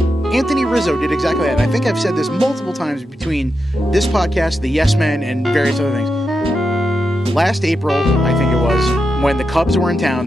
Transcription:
0.00 1.54 D2 medium
0.00 3.18 A3 soft
0.00 1.29 C4 soft
0.00 3.23 E4 soft
0.00 1.31 F#4 soft
0.00 3.20 B4 soft
0.24 0.44 G#4 medium
0.42 0.67 F#4 medium
0.65 0.86 E4 medium
0.75 snare soft
0.75 hi-hat pedal soft
0.85 1.49 F#4 medium
1.30 3.21 C4 soft
1.30 3.21 D4 soft
1.30 3.22 F#4 soft
1.30 3.22 G#4 soft
1.48 1.68 D4 medium
1.57 3.18 A2 medium
1.57 brush sweep soft
1.57 snare soft
1.66 1.89 C4 medium
1.88 2.06 E4 medium
2.05 2.30 F#4 medium
2.28 3.10 C4 medium
2.39 snare soft
2.39 hi-hat pedal soft
3.20 4.80 C#2 medium
3.20 brush sweep soft
3.20 snare soft
3.74 6.43 G#3 soft
3.74 6.44 C5 soft
3.79 4.83 D#4 soft
3.79 4.85 F4 soft
3.85 6.49 G4 medium
4.02 snare soft
4.02 hi-hat pedal soft
4.83 6.41 G#2 medium
4.83 6.44 C#4 soft
4.83 6.46 D#4 soft
4.83 6.46 F4 medium
4.83 brush sweep soft
4.83 snare soft
5.45 5.74 F4 medium
5.65 snare medium
5.65 hi-hat pedal medium
5.72 6.24 C#4 medium
6.27 6.56 D#4 medium
6.41 8.02 G2 medium
6.41 8.04 G3 medium
6.41 8.04 A#3 medium
6.41 brush sweep soft
6.41 snare soft
6.46 8.07 C#4 soft
6.46 8.08 F4 soft
6.52 7.31 F4 medium
6.52 8.10 G4 medium
7.25 snare soft
7.25 hi-hat pedal medium
7.89 8.17 G4 loud
8.04 9.63 C2 medium
8.04 9.66 E3 medium
8.04 9.64 A#3 medium
8.04 9.64 C4 medium
8.04 9.67 D#5 medium
8.04 brush sweep soft
8.04 snare soft
8.09 9.68 G#4 medium
8.16 8.66 E4 medium
8.69 8.98 F#4 medium
8.86 snare medium
8.86 hi-hat pedal medium
8.97 9.72 G#4 medium
9.65 10.25 F2 medium
9.65 10.25 G#3 medium
9.65 10.25 A#3 soft
9.65 10.25 C4 medium
9.65 10.25 D#4 medium
9.65 10.25 G4 medium
9.65 brush sweep soft

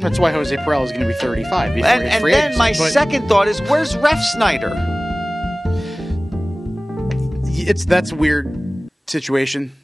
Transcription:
0.00 0.12 G#2 medium
0.00 0.12 G#4 medium
0.11 0.20 C#2 medium
0.11 0.86 F3 medium
0.11 0.86 A#3 medium
0.11 0.86 D#4 medium
0.11 0.86 G4 medium
0.11 0.44 C5 loud
0.33 muted upright bass stroke soft
0.44 0.71 F2 medium
0.44 0.55 C#5 medium
0.57 0.61 F5 loud
0.57 0.69 F5 medium
0.68 1.00 D#5 medium
0.78 0.87 C#3 medium
1.00 1.09 F2 medium
1.00 1.21 C#5 medium
1.22 1.51 F3 medium
1.22 1.50 A#3 medium
1.22 1.51 D#4 medium
1.22 1.51 G#4 medium
1.22 1.44 C#5 medium
1.22 muted upright bass stroke soft
1.35 1.43 C#3 medium
1.43 1.66 F5 loud
1.43 muted upright bass stroke soft
1.56 1.65 A#1 medium
1.56 1.68 F3 medium
1.56 1.68 A#3 medium
1.56 1.68 D#4 medium
1.56 1.68 G4 medium
1.66 1.85 D#2 loud
1.66 3.01 D#5 loud
1.78 2.43 F3 medium
1.78 2.43 A#3 medium
1.78 2.44 D#4 medium
1.78 2.44 G4 medium
1.89 muted upright bass stroke soft
2.01 2.19 D#2 medium
2.34 2.43 D#3 medium
2.56 2.65 D#2 loud
2.56 2.84 F3 medium
2.56 2.84 A#3 medium
2.56 2.84 D#4 medium
2.56 2.84 G4 loud
2.68 2.85 D#3 medium
2.89 3.18 F3 medium
2.89 3.18 A#3 medium
2.89 3.18 D#4 medium
2.89 3.18 G4 medium
2.89 muted upright bass stroke soft
2.99 3.23 C#2 medium
2.99 3.55 A4 loud
3.23 3.32 F2 loud
3.23 3.97 E3 medium
3.23 3.97 A3 medium
3.23 3.97 D4 medium
3.23 3.97 G4 medium
3.46 muted upright bass stroke soft
3.53 3.83 A2 medium
3.53 3.88 C5 medium
3.87 3.99 F3 medium
3.87 4.08 D5 medium
4.09 4.20 A2 medium
4.09 4.54 F5 loud
4.34 4.61 E3 medium
4.34 4.61 A3 medium
4.34 4.61 D4 medium
4.34 4.62 G4 medium
4.34 muted upright bass stroke soft
4.45 4.53 F3 medium
4.53 4.77 E5 medium
4.53 muted upright bass stroke soft
4.66 4.75 F2 medium
4.66 4.85 E3 medium
4.66 4.85 A3 medium
4.66 4.85 D4 medium
4.66 4.85 F4 medium
4.76 4.95 E2 loud
4.76 5.88 F5 loud
4.87 5.52 E3 medium
4.87 5.53 A3 medium
4.87 5.53 D4 medium
4.87 5.53 G4 medium
5.00 muted upright bass stroke soft
5.10 5.28 F2 medium
5.43 5.53 F3 medium
5.65 5.75 F2 loud
5.65 5.94 E3 medium
5.65 5.93 A3 medium
5.65 5.94 D4 medium
5.65 5.94 A4 medium
5.76 5.94 F3 medium
5.98 6.27 E3 medium
5.98 6.27 A3 medium
5.98 6.27 D4 medium
5.98 6.27 G4 medium
5.98 muted upright bass stroke soft
6.10 6.28 E2 medium
6.32 6.50 F2 medium
6.32 6.79 E3 medium
6.32 6.79 A3 medium
6.32 6.79 D4 medium
6.32 6.76 G4 medium
6.56 6.77 F4 medium
6.65 7.00 A2 medium
6.77 6.88 G4 medium
6.89 7.35 E3 medium
6.89 7.35 A3 medium
6.89 7.35 D4 medium
6.89 7.35 G4 medium
6.97 7.26 C2 medium
6.97 7.39 A4 medium
7.32 7.65 C2 medium
7.43 7.80 E3 medium
7.43 7.80 A3 medium
7.43 7.81 D4 medium
7.43 7.81 G4 medium
7.65 7.83 F2 medium
7.87 8.05 G#2 medium
7.87 8.34 C3 medium
7.87 8.34 F3 medium
7.87 8.35 A#3 medium
7.87 8.35 D#4 medium
8.10 muted upright bass stroke soft
8.21 8.48 D#2 medium
8.45 8.88 C3 medium
8.45 8.88 F3 medium
8.45 8.88 A#3 medium
8.45 8.88 D4 medium
8.54 8.72 F#2 medium

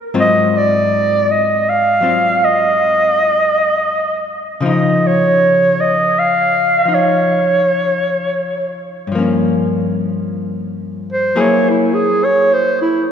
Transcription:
0.00 0.12 D#3 soft
0.00 0.13 A#3 soft
0.00 0.14 C4 soft
0.00 0.15 G4 soft
0.14 4.63 G#2 medium
0.14 2.00 F#3 medium
0.14 2.01 C4 medium
0.14 2.03 F4 medium
0.20 0.59 D#5 medium
0.57 1.32 D5 medium
1.31 1.71 D#5 medium
1.69 2.46 F5 medium
2.01 4.62 F#3 soft
2.01 4.63 C4 soft
2.01 4.64 F4 soft
2.45 4.27 D#5 medium
4.61 9.10 C#3 medium
4.61 6.84 F3 medium
4.66 6.87 D#4 medium
4.66 5.08 D#5 medium
5.07 5.82 C#5 medium
5.81 6.21 D#5 medium
6.19 6.96 F5 medium
6.85 9.10 F3 soft
6.85 9.12 D#4 soft
6.94 8.76 C#5 medium
9.07 11.33 G2 soft
9.12 11.35 F3 soft
9.12 11.35 A#3 soft
9.18 11.36 C#4 medium
11.13 11.42 C5 medium
11.36 13.11 F#3 medium
11.36 13.11 A#3 medium
11.36 13.11 E4 medium
11.36 13.11 G#4 medium
11.40 11.71 C#5 medium
11.69 11.96 E4 medium
11.94 12.26 G#4 medium
12.25 12.55 C#5 medium
12.53 12.81 C5 medium
12.82 13.05 E4 medium

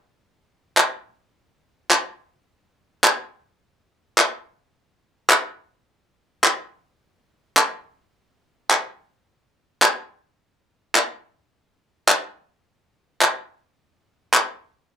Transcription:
0.77 clap medium
1.91 clap medium
3.04 clap medium
4.18 clap medium
5.30 clap medium
6.44 clap medium
7.57 clap medium
8.71 clap medium
9.82 clap medium
10.95 clap medium
12.09 clap medium
13.21 clap medium
14.34 clap medium

